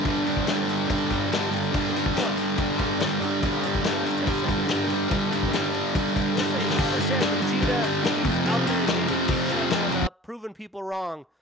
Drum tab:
CC |----------------|----------------|----------------|----------------|
RD |x-x-x-x-x-x-x-x-|x-x-x-x-x-x-x-x-|x-x-x-x-x-x-x-x-|x-x-x-x-x-x-x---|
SD |----o-------o---|----o-------o---|----o-------o---|----o-------o-oo|
BD |o--o----o-o-----|o--o----o-o-----|o--o----o-o-----|o--o----o-o-----|

CC |x---------------|----------------|
RD |--x-x-x-x-x-x-x-|x-x-x-x-x-x-x-x-|
SD |----o-------o---|----o-------o---|
BD |o-------o-----o-|--------o------o|